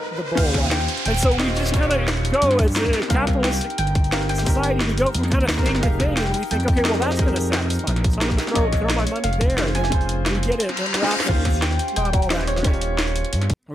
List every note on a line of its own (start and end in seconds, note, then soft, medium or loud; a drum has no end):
0.00 0.39 C4 medium
0.00 0.39 D#4 medium
0.00 0.38 G4 medium
0.00 0.40 A#4 loud
0.00 riser medium
0.35 0.87 D#2 loud
0.35 1.37 C#4 medium
0.35 1.37 F4 medium
0.35 1.38 G4 medium
0.35 0.69 F5 loud
0.35 kick loud
0.35 closed hi-hat medium
0.35 crash loud
0.35 downlifter medium
0.40 1.39 C5 loud
0.54 kick medium
0.54 snare medium
0.54 closed hi-hat medium
0.71 1.04 G5 loud
0.71 snare loud
0.71 closed hi-hat medium
0.80 snare medium
0.88 closed hi-hat medium
0.97 closed hi-hat soft
1.05 2.32 D#1 medium
1.05 1.41 G5 loud
1.05 closed hi-hat medium
1.14 closed hi-hat soft
1.22 kick loud
1.22 closed hi-hat medium
1.31 closed hi-hat soft
1.39 1.70 C#4 medium
1.39 1.72 F4 medium
1.39 1.72 G4 medium
1.39 1.72 C5 medium
1.39 1.57 D#5 medium
1.39 snare loud
1.39 closed hi-hat loud
1.39 open hi-hat medium
1.49 snare soft
1.57 2.89 C#5 medium
1.57 snare soft
1.57 closed hi-hat medium
1.66 snare soft
1.72 2.73 C#4 medium
1.72 2.74 F4 medium
1.72 2.74 G4 medium
1.72 kick loud
1.72 closed hi-hat medium
1.76 2.75 C#5 loud
1.83 closed hi-hat soft
1.91 closed hi-hat medium
2.08 snare loud
2.08 closed hi-hat medium
2.17 closed hi-hat soft
2.25 closed hi-hat medium
2.34 closed hi-hat soft
2.42 2.92 G2 loud
2.42 closed hi-hat medium
2.51 snare soft
2.51 closed hi-hat soft
2.59 kick loud
2.59 closed hi-hat medium
2.68 closed hi-hat soft
2.75 3.07 C4 medium
2.75 3.08 D#4 medium
2.75 3.08 G4 medium
2.75 3.09 A#4 medium
2.75 snare loud
2.75 closed hi-hat medium
2.85 kick medium
2.85 snare soft
2.93 snare soft
2.93 closed hi-hat medium
3.02 snare soft
3.08 3.60 C2 loud
3.08 4.09 C4 medium
3.08 4.10 D#4 medium
3.08 4.11 G4 medium
3.08 3.45 F5 loud
3.08 kick loud
3.08 closed hi-hat medium
3.12 4.12 A#4 loud
3.27 kick medium
3.27 snare medium
3.27 closed hi-hat medium
3.44 3.77 G5 loud
3.44 snare loud
3.44 closed hi-hat medium
3.53 snare medium
3.61 closed hi-hat medium
3.70 closed hi-hat soft
3.78 5.05 G1 medium
3.78 4.13 G5 loud
3.78 closed hi-hat medium
3.87 closed hi-hat soft
3.95 kick loud
3.95 closed hi-hat medium
4.04 closed hi-hat soft
4.11 4.43 C4 medium
4.11 4.44 D#4 medium
4.11 4.45 G4 medium
4.11 4.45 A#4 medium
4.11 4.28 F5 loud
4.11 snare loud
4.11 closed hi-hat medium
4.11 open hi-hat medium
4.21 snare soft
4.29 5.62 G5 loud
4.29 snare soft
4.29 closed hi-hat medium
4.38 snare soft
4.44 5.46 C4 loud
4.44 5.46 D#4 medium
4.44 5.47 G4 medium
4.44 kick loud
4.44 closed hi-hat medium
4.49 5.48 A#4 loud
4.55 closed hi-hat soft
4.63 closed hi-hat medium
4.80 snare loud
4.80 closed hi-hat medium
4.89 closed hi-hat soft
4.98 closed hi-hat medium
5.06 closed hi-hat soft
5.14 5.33 F2 loud
5.14 closed hi-hat medium
5.23 snare soft
5.23 closed hi-hat soft
5.32 5.65 D#2 medium
5.32 kick loud
5.32 closed hi-hat medium
5.41 closed hi-hat soft
5.49 snare loud
5.49 closed hi-hat medium
5.56 5.80 C4 medium
5.56 5.79 D#4 medium
5.56 5.81 G4 medium
5.56 5.81 A#4 loud
5.56 kick medium
5.56 snare soft
5.66 5.81 G1 medium
5.66 snare soft
5.66 closed hi-hat medium
5.75 snare soft
5.81 6.33 F1 loud
5.81 6.82 D#4 medium
5.81 6.83 G4 medium
5.81 6.84 G#4 medium
5.81 6.15 F5 loud
5.81 kick loud
5.81 closed hi-hat medium
5.85 6.84 A#4 loud
6.00 kick medium
6.00 snare medium
6.00 closed hi-hat medium
6.17 6.49 G5 loud
6.17 snare loud
6.17 closed hi-hat medium
6.26 snare medium
6.34 closed hi-hat medium
6.43 closed hi-hat soft
6.51 7.78 F2 medium
6.51 6.86 G5 loud
6.51 closed hi-hat medium
6.60 closed hi-hat soft
6.68 kick loud
6.68 closed hi-hat medium
6.77 closed hi-hat soft
6.84 7.16 D#4 medium
6.84 7.17 G4 medium
6.84 7.17 G#4 medium
6.84 7.18 A#4 medium
6.84 7.03 D#5 loud
6.84 snare loud
6.84 closed hi-hat medium
6.84 open hi-hat medium
6.94 snare soft
7.02 8.34 C5 loud
7.02 snare soft
7.02 closed hi-hat medium
7.11 snare soft
7.17 8.18 D#4 loud
7.17 8.19 G4 medium
7.17 8.20 G#4 medium
7.17 kick loud
7.17 closed hi-hat medium
7.21 8.21 A#4 loud
7.28 closed hi-hat soft
7.36 closed hi-hat medium
7.53 snare loud
7.53 closed hi-hat medium
7.62 closed hi-hat soft
7.70 closed hi-hat medium
7.79 closed hi-hat soft
7.87 8.37 A#1 loud
7.87 closed hi-hat medium
7.96 snare soft
7.96 closed hi-hat soft
8.04 kick loud
8.04 closed hi-hat medium
8.13 closed hi-hat soft
8.20 8.53 D#4 medium
8.20 8.53 G4 medium
8.20 8.54 G#4 medium
8.20 8.54 A#4 medium
8.20 snare loud
8.20 closed hi-hat medium
8.30 kick medium
8.30 snare soft
8.38 snare soft
8.38 closed hi-hat medium
8.47 snare medium
8.47 snare soft
8.53 9.05 A#1 loud
8.53 9.55 C#4 medium
8.53 9.56 F4 medium
8.53 9.56 G#4 medium
8.53 8.91 D#5 loud
8.53 kick loud
8.53 closed hi-hat loud
8.53 closed hi-hat medium
8.58 9.57 C#5 loud
8.73 kick medium
8.73 snare medium
8.73 closed hi-hat medium
8.90 9.25 C#5 loud
8.90 snare loud
8.90 closed hi-hat medium
8.90 closed hi-hat loud
8.99 snare medium
9.07 closed hi-hat medium
9.16 closed hi-hat soft
9.24 10.51 F1 medium
9.24 9.55 F5 loud
9.24 closed hi-hat loud
9.24 closed hi-hat medium
9.33 closed hi-hat soft
9.41 kick loud
9.41 closed hi-hat medium
9.50 closed hi-hat soft
9.57 9.88 C#4 medium
9.57 9.90 F4 medium
9.57 9.90 G#4 medium
9.57 9.91 C5 medium
9.57 snare loud
9.57 closed hi-hat medium
9.57 open hi-hat medium
9.67 snare soft
9.75 10.39 G#5 loud
9.75 snare soft
9.75 closed hi-hat medium
9.84 snare soft
9.90 10.91 C#4 medium
9.90 10.92 F4 medium
9.90 10.93 G#4 medium
9.90 kick loud
9.90 closed hi-hat medium
9.94 10.93 C5 loud
10.01 closed hi-hat soft
10.09 closed hi-hat medium
10.26 snare loud
10.26 closed hi-hat medium
10.26 closed hi-hat loud
10.35 snare medium
10.35 closed hi-hat soft
10.43 closed hi-hat medium
10.52 closed hi-hat soft
10.60 closed hi-hat loud
10.60 closed hi-hat medium
10.60 reverse cymbal medium
10.69 snare soft
10.69 closed hi-hat soft
10.77 closed hi-hat medium
10.86 closed hi-hat soft
10.94 snare medium
10.94 snare loud
10.94 closed hi-hat loud
10.94 closed hi-hat medium
11.02 11.25 C#4 medium
11.02 11.26 F4 medium
11.02 11.27 G#4 medium
11.02 11.27 C5 loud
11.02 snare soft
11.02 snare medium
11.11 snare loud
11.11 closed hi-hat medium
11.20 snare medium
11.20 snare loud
11.20 closed hi-hat medium
11.26 11.78 D#2 loud
11.26 12.28 C#4 medium
11.26 12.28 F4 medium
11.26 12.29 G4 medium
11.26 11.63 F5 loud
11.26 kick loud
11.26 closed hi-hat loud
11.26 closed hi-hat medium
11.26 crash medium
11.30 12.30 C5 loud
11.45 kick medium
11.45 snare medium
11.45 closed hi-hat medium
11.62 11.95 G5 loud
11.62 snare loud
11.62 closed hi-hat loud
11.62 closed hi-hat medium
11.71 snare medium
11.79 closed hi-hat medium
11.88 closed hi-hat soft
11.96 13.23 D#1 medium
11.96 12.32 G5 loud
11.96 closed hi-hat loud
11.96 closed hi-hat medium
12.05 closed hi-hat soft
12.13 kick loud
12.13 closed hi-hat medium
12.22 closed hi-hat soft
12.30 12.61 C#4 medium
12.30 12.63 F4 medium
12.30 12.63 G4 medium
12.30 12.63 C5 medium
12.30 12.48 D#5 loud
12.30 snare loud
12.30 closed hi-hat loud
12.30 open hi-hat medium
12.39 snare medium
12.47 13.54 C#5 loud
12.47 snare soft
12.47 closed hi-hat medium
12.56 snare soft
12.63 13.54 C#4 loud
12.63 13.54 F4 medium
12.63 13.54 G4 medium
12.63 kick loud
12.63 closed hi-hat medium
12.67 13.54 C#5 loud
12.73 closed hi-hat soft
12.81 closed hi-hat medium
12.98 snare loud
12.98 closed hi-hat loud
12.98 closed hi-hat medium
13.08 closed hi-hat soft
13.16 closed hi-hat medium
13.25 closed hi-hat soft
13.33 13.54 G2 loud
13.33 closed hi-hat medium
13.42 snare soft
13.42 closed hi-hat soft
13.50 kick loud
13.50 closed hi-hat medium